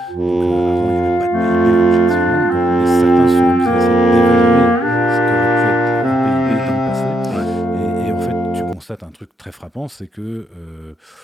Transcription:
0.09 F2 F4
0.51 F5
1.32 F2 A3
1.71 F5
2.10 D4
2.49 F2 C4 G5
2.90 G5
3.65 F2 A#3 A#4
4.06 G5
4.82 A#2 D4 G4 F5
6.02 C3 C4 G4 E5
6.88 G3
7.31 F2 A3 A4 F5

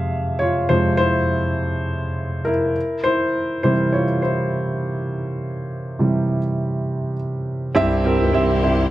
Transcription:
Already playing: F2 C3 G#3 G#4 E5 F5
0.39 F4 C#5
0.69 F2 C3 G#3 F4 C5
0.97 E4 C5
2.45 E4 A#4
3.04 E4 C5
3.63 C3 E3 G3 E4 C5
3.93 F4 C#5
4.22 E4 C5
5.99 C3 E3 G3
7.75 C2 G2 C3 C4 E4 G4 E5
8.04 C4 E4 G4 A#4
8.20 C#2
8.33 C2 C4 E4 G4 E5
8.62 C4 E4 G4 E5

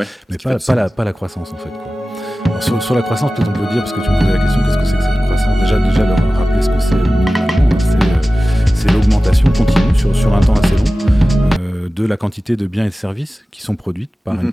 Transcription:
0.56 A3 G#4 C#5 F#5
0.70 low bongo
2.32 G#3 E4 D#5
2.45 low bongo
2.67 low bongo
3.41 low bongo
3.55 low bongo
4.07 F#1 A3 F#4 E5
4.21 low bongo
5.17 F#1
5.82 F#1
5.96 low bongo
6.17 low bongo
6.48 F#1
6.69 F#1
6.92 low bongo
7.05 B1, low bongo
7.27 cross-stick
7.35 cross-stick
7.49 cross-stick
7.57 A1 A3 G#4 C#5, kick
7.71 low bongo
7.79 shaker
8.01 snare
8.15 kick
8.23 shaker
8.67 A1, kick, shaker
8.80 shaker
8.89 snare
9.02 kick, shaker
9.11 shaker
9.24 shaker
9.32 E1 G#3 E4 D#5, kick
9.46 low bongo
9.55 shaker
9.68 low bongo
9.76 snare
9.90 kick
9.98 E1, shaker
10.20 E1
10.42 kick, low bongo, shaker
10.55 low bongo, shaker
10.64 snare
10.77 kick, shaker
10.86 shaker
10.99 shaker
11.08 F#1 A3 F#4 E5, kick
11.21 low bongo
11.30 shaker
11.51 snare

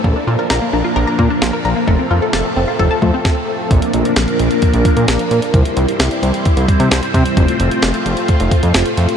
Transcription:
0.04 A#1 F3 A#3 D4 A#4, kick
0.16 D4
0.27 A#2 F4
0.39 A#4
0.50 A#1 A#5, snare
0.62 A#3
0.73 A#1 D4
0.85 F4
0.96 A#1 A#4
1.07 A#5
1.19 A#2 A#3, kick
1.30 D4
1.42 A#1 F4, snare
1.53 A#4
1.65 A#1 A#5
1.76 A#3
1.88 F1 A3 C4 A4, kick
1.99 C4
2.11 F2 F4
2.22 A4
2.33 F1 A5, snare
2.45 A3
2.56 F1 C4
2.68 F4
2.79 F1 A4, kick
2.91 A5
3.02 F2 A3, kick
3.14 C4
3.25 kick, snare
3.71 A#1 F3 A#3 D4 A#4, kick, closed hi-hat
3.82 closed hi-hat
3.93 A#1, closed hi-hat
4.05 closed hi-hat
4.16 A#1, snare, closed hi-hat
4.28 closed hi-hat
4.39 A#1, closed hi-hat
4.51 closed hi-hat
4.62 kick, closed hi-hat
4.74 A#1, closed hi-hat
4.85 kick, closed hi-hat
4.97 A#2, closed hi-hat
5.08 A#1, snare, closed hi-hat
5.19 closed hi-hat
5.31 A#2, closed hi-hat
5.42 closed hi-hat
5.54 C2 G3 C4 E4 C5, kick, closed hi-hat
5.65 closed hi-hat
5.77 C2, closed hi-hat
5.88 closed hi-hat
6.00 C2, snare, closed hi-hat
6.11 closed hi-hat
6.22 C2, closed hi-hat
6.34 closed hi-hat
6.45 kick, closed hi-hat
6.57 C2, closed hi-hat
6.68 kick, closed hi-hat
6.80 C3, closed hi-hat
6.91 C2, snare, closed hi-hat
7.03 closed hi-hat
7.14 C3, kick, closed hi-hat
7.26 closed hi-hat
7.37 F1 A3 F4, kick, closed hi-hat
7.48 closed hi-hat
7.60 F1, closed hi-hat
7.71 closed hi-hat
7.82 F1, snare, closed hi-hat
7.94 closed hi-hat
8.06 F1, closed hi-hat
8.17 closed hi-hat
8.28 kick, closed hi-hat
8.40 F1, closed hi-hat
8.51 kick, closed hi-hat
8.63 F2, closed hi-hat
8.74 F1, snare, closed hi-hat
8.86 closed hi-hat
8.97 F2, closed hi-hat
9.09 closed hi-hat

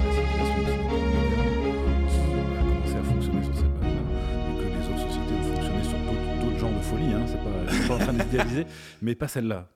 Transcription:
Already playing: C#2 G#3 C#4 G#4 C#5 G#5
0.16 C#2 F3 C#4 G#4 F5
0.41 C#2 C#3 G#3 C#4 G#4 F5
0.64 C#2 C#3 C#4 G#4 F5, taiko
0.88 C#2 A#3 C#4 G#4 A#4 F5 A#5
1.12 C#3 G#3 C#4 G#4 F5
1.37 C#2 C#3 C#4 G#4 F5, taiko
1.62 C#2 G#3 C#4 G#4 F5 G#5, taiko mid
1.87 C#2 C#3 F3 C#4 F4 G#4 F5, taiko
2.11 C#2 F3 C#4 G#4 F5
2.35 C#2 C#3 G#3 C#4 G#4 F5
2.59 C#2 C#3 C#4 G#4 F5, taiko
2.83 C#2 C#4 G#4 F5
3.08 C#3 G#3 C#4 G#4 F5, taiko mid
3.32 C#2 C#3 C#4 G#4 F5, taiko high
3.57 C#2 C#4 G#4 F5, taiko low
3.81 D#1 D#2 A#3 D#4 F#4 A#4 D#5 F#5, taiko, impact
4.06 D#1 D#2 D#4 F#4 D#5 F#5, taiko

